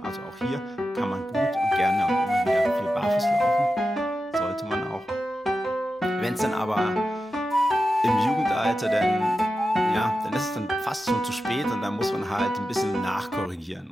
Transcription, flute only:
\new Staff \with { instrumentName = "Flute" } { \time 4/4 \key g \major \tempo 4 = 160 r2. r8 e''8 | g''2 fis''8 e''8 d''8 d''8 | ees''8 f''2 r4. | r1 |
r1 | b''8 a''4. g''4 g''8 e''8 | fis''8 a''8 a''8 a''2 r8 | r1 |
r1 | }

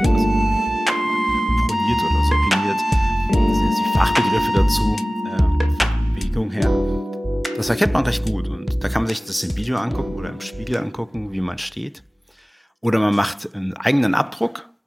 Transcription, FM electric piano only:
\new Staff \with { instrumentName = "FM electric piano" } { \time 4/4 \key g \lydian \tempo 4 = 73 <g a bes d' f'>1 | <g a bes d' f'>1 | <g d' e' fis' b'>1 | <fis g d' e' fis' b'>1 | }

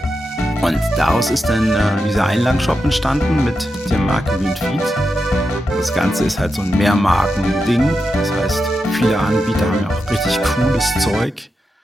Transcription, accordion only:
\new Staff \with { instrumentName = "Accordion" } { \time 4/4 \key g \major \tempo 4 = 170 fis''4. e''8 e''8 d''4 e''8 | d''4. c''8 c''4. b'8~ | b'2. r8 <c'' e''>8 | <b' d''>8 <d'' fis''>8 <b' e''>8 <b' d''>4 <b' d''>4 <g' b'>8 |
<a' c''>8 <b' d''>4 r2 r8 | <b' d''>4 <d'' g''>4 <b' e''>4 <b' d''>4 | <a' d''>4 r8 <a' c''>2 <c'' e''>8 | <b' d''>8 <d'' fis''>8 <b' e''>8 <b' d''>4 <fis'' a''>4 <e'' g''>8 | }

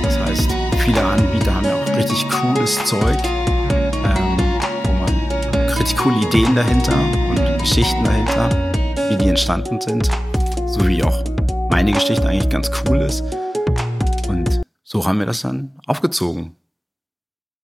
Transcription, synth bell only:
\new Staff \with { instrumentName = "Synth bell" } { \time 4/4 \key ces \lydian \tempo 4 = 131 r1 | r8 des'''8 ees'''2 r4 | r8 des'''8 bes''2. | r8 ces'''8 des'''2 r4 |
r8 b''8 ais''2 r4 | r1 | r1 | r1 | }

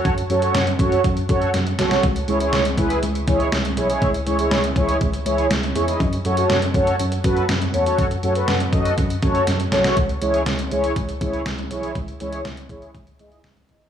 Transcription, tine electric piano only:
\new Staff \with { instrumentName = "Tine electric piano" } { \clef bass \time 4/4 \key cis \minor \tempo 4 = 121 fis,8 fis,8 fis,8 fis,8 fis,8 fis,8 fis,8 b,,8 | cis,8 cis,8 cis,8 cis,8 cis,8 cis,8 cis,8 b,,8 | cis,8 cis,8 cis,8 cis,8 cis,8 cis,8 cis,8 e,8 | fis,8 fis,8 fis,8 fis,8 fis,8 fis,8 fis,8 e,8 |
fis,8 fis,8 fis,8 fis,8 fis,8 fis,8 fis,8 b,,8 | cis,8 cis,8 cis,8 cis,8 cis,8 cis,8 cis,8 b,,8 | cis,8 cis,8 cis,8 cis,8 cis,8 cis,8 cis,8 b,,8 | }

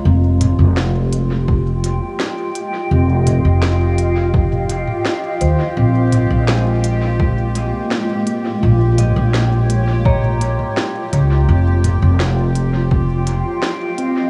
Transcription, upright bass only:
\new Staff \with { instrumentName = "Upright bass" } { \clef bass \time 4/4 \key f \minor \tempo 4 = 84 f,,8. f,,2 r4 r16 | f,,8. f,,2 r8. ees,16 r16 | bes,,8. bes,,2 r4 r16 | bes,,8. bes,,2 r8. des,8 |
f,,8. f,,2 r4 r16 | }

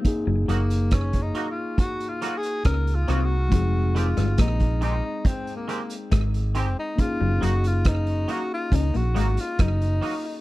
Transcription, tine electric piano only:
\new Staff \with { instrumentName = "Tine electric piano" } { \time 4/4 \key ges \lydian \tempo 4 = 69 <bes ees' aes'>1 | <aes c' ees' aes'>1 | <bes des' ees' aes'>1 | }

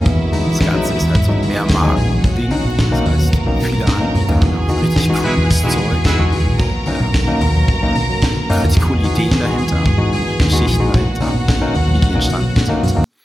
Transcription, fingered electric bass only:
\new Staff \with { instrumentName = "Fingered electric bass" } { \clef bass \time 4/4 \key b \major \tempo 4 = 110 e,8 r16 e16 e8 r16 e,16 gis,8 r8 dis,8 ais,,8 | b,,8 r16 b,16 b,,8 dis,8 r16 b,,16 b,8 b,16 r16 fis,16 dis,16 | e,8 r16 e16 e8 r16 e,16 e16 b,16 r16 e,16 r16 e,16 dis,16 ais,,16 | b,,8 r16 b,16 b,,8 dis,8 r16 b,,16 b,8 b,16 r16 fis,16 dis,16 |
e,8 r16 e16 e8 r16 e,16 gis,8 r8 dis,8 ais,,8 | b,,8 r16 b,16 b,,8 dis,8 r16 b,,16 b,8 b,16 r16 fis,16 dis,16 | }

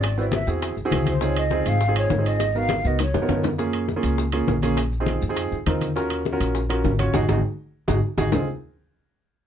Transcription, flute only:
\new Staff \with { instrumentName = "Flute" } { \time 4/4 \key des \major \tempo 4 = 203 d''8 d''8 e''8 r2 c''16. c''32 | des''8 ees''4 f''4 des''4 ees''8~ | ees''8 f''4 ees''8 des''4. r8 | r1 |
r1 | r1 | r1 | r1 | }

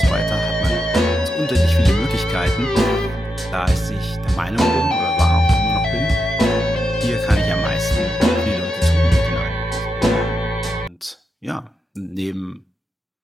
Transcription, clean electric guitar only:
\new Staff \with { instrumentName = "Clean electric guitar" } { \time 12/8 \key a \mixolydian \tempo 4. = 66 r4. <a cis' g' b'>8 r2 r8 <a cis' g' b'>8 r4 | r4. <a cis' g' b'>8 r2 r8 <a cis' g' b'>8 r4 | r4. <a cis' g' b'>8 r2 r8 <a cis' g' b'>8 r4 | }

